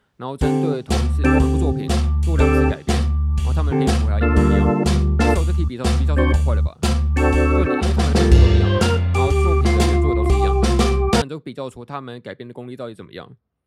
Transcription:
0.41 0.71 D3 soft
0.41 0.71 C4 medium
0.41 0.71 G4 medium
0.41 0.72 A4 medium
0.41 kick soft
0.41 open hi-hat soft
0.89 1.72 D2 medium
0.89 snare medium
0.89 closed hi-hat soft
1.24 1.86 D3 medium
1.24 1.38 C4 medium
1.24 1.86 C4 medium
1.24 1.38 D4 medium
1.24 1.39 G4 medium
1.24 1.86 G4 medium
1.24 1.87 A4 medium
1.24 1.39 A4 medium
1.24 open hi-hat soft
1.40 kick soft
1.40 open hi-hat soft
1.88 2.71 D2 medium
1.88 snare soft
1.88 closed hi-hat soft
2.23 open hi-hat soft
2.38 2.69 D3 medium
2.38 2.68 C4 medium
2.38 2.69 C4 medium
2.38 2.69 D4 soft
2.38 2.69 G4 medium
2.38 2.69 G4 soft
2.38 2.69 A4 medium
2.38 kick soft
2.38 open hi-hat soft
2.88 3.70 D2 medium
2.88 snare medium
2.88 closed hi-hat soft
3.38 kick soft
3.38 open hi-hat soft
3.71 3.85 D3 soft
3.71 3.86 C4 soft
3.71 3.86 G4 medium
3.71 3.86 A4 medium
3.86 4.68 D2 medium
3.86 snare medium
3.86 closed hi-hat soft
4.21 4.83 A#3 medium
4.21 4.83 D4 soft
4.21 4.83 F4 soft
4.21 4.84 A4 soft
4.36 5.12 D3 medium
4.36 5.13 G3 medium
4.36 5.13 A#3 medium
4.36 5.13 F4 medium
4.36 kick soft
4.36 open hi-hat soft
4.85 5.67 D2 medium
4.85 snare medium
4.85 closed hi-hat soft
5.19 5.33 A#3 medium
5.19 5.34 D4 medium
5.19 5.34 F4 medium
5.19 5.34 A4 medium
5.19 snare soft
5.35 kick soft
5.35 open hi-hat soft
5.84 6.66 D2 medium
5.84 snare medium
5.84 closed hi-hat soft
6.17 6.32 C4 medium
6.17 6.32 D4 medium
6.17 6.32 F#4 medium
6.17 6.33 C5 medium
6.34 kick soft
6.34 open hi-hat soft
6.82 7.65 D2 medium
6.82 snare medium
6.82 closed hi-hat soft
7.16 7.62 C4 medium
7.16 7.63 D4 medium
7.16 7.63 F#4 medium
7.16 7.64 A4 medium
7.16 open hi-hat soft
7.32 kick soft
7.32 open hi-hat soft
7.64 7.80 C4 soft
7.64 7.80 D4 soft
7.64 7.80 F#4 soft
7.64 7.81 A4 medium
7.81 8.64 D2 medium
7.81 snare soft
7.98 snare soft
8.15 8.78 G3 medium
8.15 8.78 A#3 medium
8.15 8.78 F4 medium
8.15 8.78 A4 medium
8.15 snare medium
8.31 8.77 G2 medium
8.31 kick medium
8.31 crash medium
8.66 8.82 C5 medium
8.81 9.27 F2 medium
8.81 8.96 A#4 medium
8.81 snare medium
8.81 closed hi-hat soft
9.14 9.61 G4 medium
9.14 open hi-hat soft
9.30 10.09 D2 medium
9.30 kick soft
9.30 open hi-hat soft
9.65 10.25 F4 medium
9.65 snare soft
9.80 snare medium
9.80 closed hi-hat soft
10.13 10.28 C#2 medium
10.26 11.08 C2 medium
10.26 10.30 F4 medium
10.26 10.64 G4 medium
10.26 kick soft
10.26 open hi-hat soft
10.63 10.80 F4 medium
10.63 snare medium
10.79 11.14 G4 medium
10.79 snare medium
10.79 closed hi-hat soft
11.13 11.21 C2 soft
11.13 11.22 A#4 medium
11.13 snare medium
11.13 ride medium

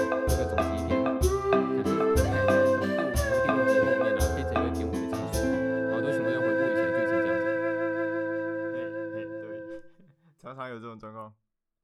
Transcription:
0.00 0.46 A3 medium
0.00 0.46 C4 soft
0.00 0.46 E4 medium
0.00 0.60 C5 loud
0.00 0.60 C5 medium
0.12 bombo rim medium
0.27 0.88 E2 medium
0.27 bombo low medium
0.27 shaker medium
0.58 0.88 A3 medium
0.58 0.89 C4 medium
0.58 0.89 E4 medium
0.58 0.88 E5 medium
0.58 bombo rim medium
0.58 shaker soft
0.77 shaker soft
0.89 1.15 A3 medium
0.89 1.15 C4 soft
0.89 1.15 E4 medium
0.89 1.19 C5 medium
1.06 bombo rim medium
1.21 1.82 C3 medium
1.21 1.81 G4 medium
1.21 bombo low medium
1.21 shaker medium
1.53 1.83 G3 soft
1.53 1.83 C4 soft
1.53 1.84 E4 medium
1.53 bombo rim medium
1.84 2.36 G3 medium
1.84 2.36 C4 soft
1.84 2.37 E4 medium
1.84 2.20 A4 medium
1.84 2.18 A4 medium
1.84 bombo rim soft
1.84 shaker soft
2.00 bombo rim medium
2.15 2.80 G2 medium
2.15 2.24 C5 loud
2.15 2.27 C5 medium
2.15 bombo low medium
2.15 shaker medium
2.23 2.32 D5 medium
2.23 2.34 F#5 medium
2.31 2.83 C5 loud
2.31 2.85 C5 medium
2.48 2.80 G3 medium
2.48 2.80 C4 medium
2.48 2.80 E4 medium
2.48 bombo rim medium
2.48 shaker soft
2.66 shaker soft
2.81 3.08 G3 soft
2.81 3.08 C4 soft
2.81 3.08 E4 medium
2.81 3.14 D5 loud
2.81 3.15 D5 medium
2.99 bombo rim medium
3.14 3.81 A2 medium
3.14 3.32 C#5 loud
3.14 3.33 C#5 loud
3.14 bombo low medium
3.14 shaker medium
3.32 4.52 C5 loud
3.32 4.53 C5 loud
3.32 bombo rim soft
3.32 shaker soft
3.47 3.80 A3 soft
3.47 3.81 C4 medium
3.47 3.81 E4 medium
3.47 bombo rim medium
3.69 shaker soft
3.81 4.40 A3 medium
3.81 4.41 C4 soft
3.81 4.41 E4 medium
4.01 bombo rim medium
4.19 4.91 E2 medium
4.19 bombo low medium
4.19 shaker medium
4.55 4.92 A3 medium
4.55 4.91 C4 medium
4.55 4.92 E4 medium
4.55 bombo rim medium
4.75 shaker soft
4.93 5.24 A3 medium
4.93 5.24 C4 soft
4.93 5.25 E4 medium
4.93 shaker soft
5.12 9.55 A2 medium
5.12 bombo rim medium
5.12 shaker soft
5.22 9.65 E3 soft
5.32 9.76 A3 medium
5.32 9.76 E4 medium
5.32 9.75 C5 loud
5.32 bombo low medium
5.32 shaker medium
5.43 9.86 C4 medium
5.53 9.96 E4 medium

